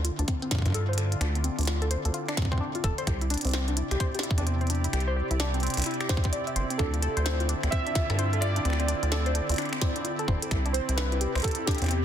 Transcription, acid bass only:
0.00 0.11 D2 medium
0.19 0.25 D2 loud
0.66 1.16 G2 medium
1.21 1.50 D2 loud
1.59 1.97 D2 medium
2.05 2.11 D2 loud
2.84 2.93 D1 medium
3.07 3.37 C2 loud
3.45 3.83 C2 medium
3.91 3.97 C2 loud
4.38 4.88 E2 medium
4.93 5.23 C2 loud
5.31 5.69 C2 medium
5.77 5.83 C2 loud
6.56 6.65 G1 medium
6.79 7.09 D2 loud
7.17 7.55 D2 medium
7.63 7.69 D2 loud
8.10 8.60 G2 loud
8.65 8.95 D2 loud
9.03 9.41 D2 medium
9.49 9.55 D2 medium
10.28 10.37 D1 medium
10.51 10.81 C2 loud
10.89 11.27 C2 medium
11.35 11.41 C2 loud
11.82 12.05 E2 loud

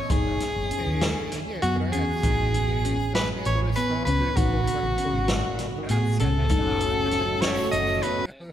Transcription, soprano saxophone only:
0.00 0.13 C#5 medium
0.11 1.37 G#4 medium
1.62 1.76 F#4 medium
1.92 3.11 G#4 medium
3.15 3.29 B4 medium
3.46 3.60 C#5 medium
3.76 4.04 B4 medium
4.05 4.38 B4 medium
4.37 5.63 F#4 medium
5.91 6.19 G#4 medium
6.20 7.43 A4 medium
7.41 7.71 C#5 medium
7.71 8.04 D#5 medium
8.02 8.26 B4 medium

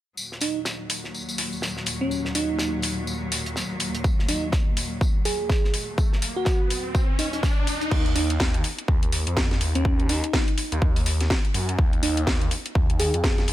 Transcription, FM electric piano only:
0.41 0.60 D#4 medium
2.01 2.33 C#4 medium
2.35 3.04 D#4 medium
4.29 4.47 D#4 medium
5.25 5.74 G#4 medium
6.36 7.03 F#4 medium
7.19 7.28 D#4 medium
7.33 7.40 D#4 medium
8.16 8.34 D#4 medium
9.75 10.07 C#4 medium
10.09 10.78 D#4 medium
12.03 12.21 D#4 medium
13.00 13.48 G#4 medium

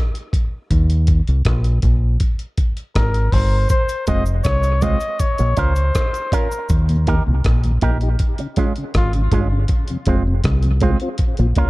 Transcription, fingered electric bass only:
0.72 1.20 D#2 loud
1.28 1.44 C2 medium
1.46 1.78 A#1 medium
1.84 2.16 A#1 medium
2.96 3.28 G#1 medium
3.33 3.65 G1 loud
4.08 4.40 F1 medium
4.46 4.94 C2 loud
5.40 5.56 A#1 medium
5.58 5.90 C#2 medium
6.71 7.19 D#2 loud
7.28 7.43 C2 medium
7.46 7.78 A#1 medium
7.83 8.15 A#1 medium
8.96 9.28 G#1 medium
9.32 9.64 G1 medium
10.07 10.40 F1 medium
10.45 10.94 C2 loud
11.39 11.55 A#1 medium
11.57 11.70 C#2 medium

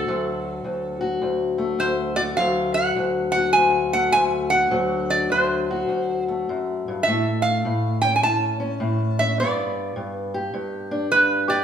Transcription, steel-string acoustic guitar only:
0.00 1.58 A3 medium
0.00 1.00 F#4 medium
0.08 0.64 D2 medium
0.08 2.38 F#3 medium
0.64 1.21 D2 medium
1.01 2.16 F#4 medium
1.22 1.78 D2 medium
1.58 3.93 A3 medium
1.79 2.38 D2 medium
2.16 3.36 F#4 medium
2.38 2.96 D2 medium
2.38 4.70 F#3 medium
2.96 3.55 D2 medium
3.36 4.51 F#4 medium
3.55 4.12 D2 medium
3.93 6.26 A3 medium
4.13 4.69 D2 medium
4.52 4.69 F#4 medium
4.71 5.29 D2 medium
4.71 7.04 F#3 medium
5.32 5.87 D2 medium
5.71 7.03 F#4 medium
5.88 6.46 D2 medium
6.28 7.07 A3 medium
6.49 6.86 F#2 medium
6.88 7.06 G2 medium
7.07 7.64 A2 medium
7.07 9.36 A3 medium
7.65 8.22 A2 medium
8.04 8.59 C#4 medium
8.23 8.79 A2 medium
8.60 9.17 C#4 medium
8.80 9.37 A2 medium
9.20 9.36 C#4 medium
9.40 9.95 G2 medium
9.40 11.63 B3 medium
9.96 10.52 G2 medium
10.34 11.47 G4 medium
10.54 11.11 G2 medium
10.91 11.63 D4 medium
11.12 11.63 G2 medium
11.48 11.63 G4 medium

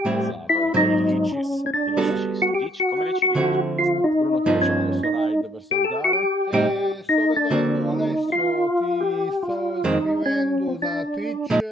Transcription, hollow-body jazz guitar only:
0.05 0.29 A2 medium
0.05 0.29 G3 medium
0.05 0.30 C4 medium
0.05 0.30 E4 medium
0.74 1.26 G#2 medium
0.74 1.26 F#3 medium
0.74 1.26 C4 medium
1.97 2.50 G3 medium
1.97 2.50 B3 medium
1.97 2.50 F#4 medium
1.97 2.50 A4 medium
3.35 3.98 D3 medium
3.35 3.99 F3 medium
3.35 3.99 C4 medium
3.35 3.99 E4 medium
4.46 4.99 G2 medium
4.46 4.99 F3 medium
4.46 4.99 B3 medium
4.46 4.99 D#4 medium
6.53 6.66 A2 medium
6.53 6.66 G3 medium
6.53 6.66 C4 medium
6.53 6.66 D#4 medium
7.50 8.13 D3 medium
7.50 8.13 A#3 medium
7.50 8.14 C4 medium
7.50 8.14 F#4 medium
9.84 9.97 F2 medium
9.84 9.97 D#3 medium
9.84 9.97 G#3 medium
9.84 9.97 C4 medium
11.50 11.60 A#2 medium
11.50 11.60 F3 medium
11.50 11.60 G#3 medium
11.50 11.60 D#4 medium

